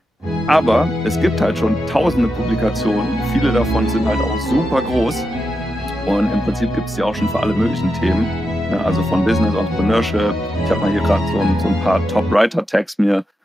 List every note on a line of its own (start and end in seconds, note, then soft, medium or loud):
0.23 0.61 E1 soft
0.23 0.60 E2 soft
0.23 1.96 E3 soft
0.23 0.45 G#3 soft
0.23 0.46 E4 soft
0.23 0.45 G#4 soft
0.23 0.45 B4 soft
0.23 0.65 G#5 soft
0.46 0.68 G#3 soft
0.46 0.89 E4 soft
0.46 0.67 E4 soft
0.46 0.66 G#4 soft
0.46 0.66 B4 soft
0.67 1.04 E1 soft
0.67 1.03 E2 soft
0.67 0.88 G#3 soft
0.67 0.88 E4 soft
0.67 0.88 G#4 soft
0.67 0.88 B4 soft
0.67 1.52 B4 soft
0.67 1.11 F#5 soft
0.89 1.09 G#3 soft
0.89 1.09 E4 soft
0.89 1.31 E4 soft
0.89 1.10 G#4 soft
0.89 1.10 B4 soft
1.10 1.46 E1 soft
1.10 1.46 E2 soft
1.10 1.31 G#3 soft
1.10 4.48 B3 soft
1.10 1.31 E4 soft
1.10 1.32 G#4 soft
1.10 1.31 B4 soft
1.10 1.32 E5 medium
1.32 1.52 G#3 soft
1.32 1.73 E4 soft
1.32 1.52 E4 soft
1.32 1.52 G#4 soft
1.32 1.52 B4 soft
1.32 1.53 D#5 soft
1.51 1.88 E1 soft
1.51 1.87 E2 soft
1.51 1.74 G#3 soft
1.51 1.73 E4 soft
1.51 1.72 G#4 soft
1.51 4.48 B4 soft
1.51 1.73 B4 soft
1.51 1.94 C#5 soft
1.74 1.95 G#3 soft
1.74 1.96 E4 soft
1.74 1.94 E4 soft
1.74 1.94 G#4 soft
1.74 1.93 B4 soft
1.94 2.29 B1 soft
1.94 2.29 B2 soft
1.94 3.63 B2 soft
1.94 2.15 A3 soft
1.94 2.15 D#4 soft
1.94 2.15 F#4 soft
1.94 2.14 B4 soft
1.94 2.36 B4 medium
2.16 2.56 A3 soft
2.16 2.35 A3 soft
2.16 2.35 D#4 soft
2.16 2.35 F#4 soft
2.16 2.35 B4 soft
2.35 2.70 B1 soft
2.35 2.70 B2 soft
2.35 2.57 A3 soft
2.35 2.56 D#4 soft
2.35 2.56 F#4 soft
2.35 2.56 B4 soft
2.35 2.76 D#5 medium
2.35 3.19 D#5 soft
2.57 2.97 A3 soft
2.57 2.76 A3 soft
2.57 2.76 D#4 soft
2.57 2.77 F#4 soft
2.57 2.77 B4 soft
2.76 3.12 B1 medium
2.76 3.12 B2 soft
2.76 3.63 F#3 soft
2.76 2.97 A3 soft
2.76 2.97 D#4 soft
2.76 2.97 F#4 soft
2.76 2.97 B4 soft
2.76 3.19 G#5 medium
2.98 3.18 A3 soft
2.98 3.39 A3 soft
2.98 3.18 D#4 soft
2.98 3.19 F#4 soft
2.98 3.19 B4 soft
3.18 3.54 B1 soft
3.18 3.54 B2 medium
3.18 3.39 A3 soft
3.18 3.39 D#4 soft
3.18 3.40 F#4 soft
3.18 3.40 B4 soft
3.18 3.63 D#5 soft
3.18 3.60 F#5 medium
3.40 3.63 A3 soft
3.40 3.61 A3 soft
3.40 3.61 D#4 soft
3.40 3.61 F#4 soft
3.40 3.61 B4 soft
3.60 3.96 C#2 medium
3.60 3.96 C#3 medium
3.60 4.48 C#3 soft
3.60 3.81 G#3 soft
3.60 3.81 C#4 soft
3.60 3.81 E4 soft
3.60 3.81 G#4 soft
3.60 3.81 G#5 medium
3.82 4.03 G#3 soft
3.82 4.24 G#3 soft
3.82 4.03 C#4 soft
3.82 4.02 E4 soft
3.82 4.02 G#4 soft
3.82 4.03 A5 medium
4.03 4.39 C#2 soft
4.03 4.39 C#3 soft
4.03 4.24 G#3 soft
4.03 4.24 C#4 soft
4.03 4.23 E4 soft
4.03 4.23 G#4 soft
4.03 4.89 E5 soft
4.03 4.45 B5 medium
4.24 4.48 G#3 soft
4.24 4.46 G#3 soft
4.24 4.46 C#4 soft
4.24 4.45 E4 soft
4.24 4.45 G#4 soft
4.45 4.83 C2 medium
4.45 4.82 C3 soft
4.45 5.36 C3 soft
4.45 4.67 E3 soft
4.45 4.67 A#3 soft
4.45 4.67 G4 soft
4.45 4.67 C5 soft
4.45 4.89 A5 medium
4.68 4.90 E3 soft
4.68 5.11 A#3 soft
4.68 4.90 A#3 soft
4.68 4.88 G4 soft
4.68 4.88 C5 soft
4.88 5.27 C2 soft
4.88 5.26 C3 soft
4.88 5.11 E3 soft
4.88 5.11 A#3 soft
4.88 5.11 G4 soft
4.88 5.11 C5 soft
4.88 5.79 E5 soft
4.88 5.11 G5 medium
5.10 5.33 E3 soft
5.10 5.36 A#3 soft
5.10 5.34 A#3 soft
5.10 5.34 G4 soft
5.10 5.34 C5 soft
5.10 5.33 F#5 medium
5.33 5.73 B1 soft
5.33 5.72 B2 soft
5.33 6.24 B2 soft
5.33 5.56 E3 soft
5.33 5.56 B3 soft
5.33 5.55 G#4 soft
5.33 5.56 E5 soft
5.33 6.69 G#5 soft
5.56 5.80 E3 soft
5.56 6.02 B3 soft
5.56 5.79 B3 soft
5.56 5.77 G#4 soft
5.56 5.77 E5 soft
5.78 6.18 B1 soft
5.78 6.17 B2 soft
5.78 6.23 C#4 soft
5.78 6.01 G#4 soft
5.78 6.01 E5 soft
5.78 6.27 E5 soft
6.02 6.46 B3 soft
6.02 6.25 G#4 soft
6.02 6.25 E5 soft
6.25 6.63 B1 soft
6.25 6.62 B2 soft
6.25 7.17 B2 soft
6.25 6.70 B3 soft
6.25 6.45 F#4 soft
6.25 6.45 D#5 soft
6.46 6.92 B3 soft
6.46 6.67 F#4 soft
6.46 6.67 D#5 soft
6.68 7.08 B1 soft
6.68 7.07 B2 soft
6.68 6.79 A3 soft
6.68 6.90 F#4 soft
6.68 6.90 D#5 soft
6.68 7.17 D#5 soft
6.91 7.13 G#3 soft
6.91 7.36 B3 soft
6.91 7.13 F#4 soft
6.91 7.14 D#5 soft
7.13 7.52 E1 soft
7.13 7.51 E2 soft
7.13 8.85 E3 soft
7.13 7.36 G#3 soft
7.13 7.36 B3 soft
7.13 7.35 E4 soft
7.13 7.34 E5 soft
7.13 7.55 B5 medium
7.35 7.58 G#3 soft
7.35 7.78 B3 soft
7.35 7.58 B3 soft
7.35 7.56 E4 soft
7.35 7.56 E5 soft
7.57 7.95 E1 soft
7.57 7.94 E2 soft
7.57 7.79 G#3 soft
7.57 7.79 B3 soft
7.57 7.78 E4 soft
7.57 7.78 E5 soft
7.57 8.43 E5 soft
7.57 8.00 A#5 soft
7.79 8.00 G#3 soft
7.79 8.22 B3 soft
7.79 8.00 B3 soft
7.79 8.00 E4 soft
7.79 8.00 E5 soft
8.01 8.37 E1 soft
8.01 8.37 E2 soft
8.01 8.22 G#3 soft
8.01 8.22 B3 soft
8.01 9.73 E4 soft
8.01 8.21 E4 soft
8.01 8.21 E5 soft
8.01 8.23 G#5 medium
8.23 8.44 G#3 soft
8.23 8.64 B3 soft
8.23 8.44 B3 soft
8.23 8.42 E4 soft
8.23 8.43 E5 soft
8.23 8.44 F#5 medium
8.43 8.80 E1 soft
8.43 8.79 E2 soft
8.43 8.65 G#3 soft
8.43 8.65 B3 soft
8.43 8.64 E4 soft
8.43 8.85 E5 medium
8.43 8.64 E5 soft
8.43 9.73 E5 soft
8.65 8.87 G#3 soft
8.65 8.89 B3 soft
8.65 8.87 B3 soft
8.65 8.86 E4 soft
8.65 8.86 E5 soft
8.86 9.22 E1 soft
8.86 9.22 E2 soft
8.86 9.73 E3 soft
8.86 9.08 F#3 soft
8.86 9.08 C#4 soft
8.86 9.07 F#4 soft
8.86 9.07 C#5 soft
8.86 9.28 A#5 medium
9.08 9.29 F#3 soft
9.08 9.49 C#4 soft
9.08 9.29 C#4 soft
9.08 9.27 F#4 soft
9.08 9.26 C#5 soft
9.28 9.64 E1 medium
9.28 9.64 E2 soft
9.28 9.50 F#3 soft
9.28 9.50 C#4 soft
9.28 9.48 F#4 soft
9.28 9.48 C#5 soft
9.28 9.73 C#5 soft
9.28 9.70 G#5 medium
9.49 9.71 F#3 soft
9.49 9.73 C#4 soft
9.49 9.72 C#4 soft
9.49 9.70 F#4 soft
9.49 9.70 C#5 soft
9.71 10.07 D#2 medium
9.71 10.58 D#3 soft
9.71 9.93 F#3 soft
9.71 9.92 D#4 soft
9.71 9.92 F#4 soft
9.71 9.92 B4 soft
9.71 9.79 F#5 medium
9.92 10.13 F#3 soft
9.92 10.33 D#4 soft
9.92 10.12 D#4 soft
9.92 10.14 F#4 soft
9.92 10.14 B4 soft
9.92 10.13 E5 medium
10.13 10.49 D#2 soft
10.13 10.49 D#2 medium
10.13 10.34 F#3 soft
10.13 10.34 D#4 soft
10.13 10.35 F#4 soft
10.13 11.83 B4 soft
10.13 10.35 B4 soft
10.13 10.55 D#5 medium
10.34 10.56 F#3 soft
10.34 10.57 D#4 soft
10.34 10.56 D#4 soft
10.34 10.57 F#4 soft
10.34 10.57 B4 soft
10.55 10.91 E1 medium
10.55 10.91 E2 medium
10.55 11.42 E3 soft
10.55 10.76 G#3 soft
10.55 10.76 C#4 soft
10.55 10.77 E4 soft
10.55 10.78 G#4 soft
10.55 10.98 B5 medium
10.77 10.97 G#3 soft
10.77 11.18 C#4 soft
10.77 10.97 C#4 soft
10.77 10.98 E4 soft
10.77 10.97 G#4 soft
10.97 11.34 E1 medium
10.97 11.33 E2 soft
10.97 11.18 G#3 soft
10.97 11.18 C#4 soft
10.97 11.17 E4 soft
10.97 11.18 G#4 soft
10.97 11.43 C#5 soft
10.97 11.40 A#5 medium
11.18 11.39 G#3 soft
11.18 11.40 C#4 soft
11.18 11.42 C#4 soft
11.18 11.40 E4 soft
11.18 11.40 G#4 soft
11.39 11.77 F1 medium
11.39 12.30 F2 soft
11.39 11.77 F2 soft
11.39 11.61 G#3 soft
11.39 11.61 B3 soft
11.39 11.61 D4 soft
11.39 11.61 B4 soft
11.39 11.48 G#5 medium
11.61 11.83 G#3 soft
11.61 11.83 B3 soft
11.61 11.82 D4 soft
11.61 12.05 D4 soft
11.61 11.82 B4 soft
11.61 11.83 F5 medium
11.83 12.21 F1 soft
11.83 12.21 F2 soft
11.83 12.06 G#3 soft
11.83 12.06 B3 soft
11.83 12.05 D4 soft
11.83 12.05 B4 soft
11.83 12.36 B4 soft
11.83 12.05 C#5 medium
12.06 12.29 G#3 soft
12.06 12.28 B3 soft
12.06 12.31 D4 soft
12.06 12.29 D4 soft
12.06 12.28 B4 soft
12.06 12.29 B4 soft
12.28 12.36 F#1 soft
12.28 12.36 F#2 soft
12.28 12.36 F#3 soft
12.28 12.36 B3 soft
12.28 12.36 F#4 soft
12.28 12.36 B4 soft
12.28 12.36 D#5 medium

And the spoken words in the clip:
Aber es gibt halt schon tausende Publikationen, viele davon sind halt auch super groß und im Prinzip gibt es die auch schon für alle möglichen Themen, ne? also von Business, Entrepreneurship. Ich habe mal hier gerade so so ein paar Top-Writer-Tags mir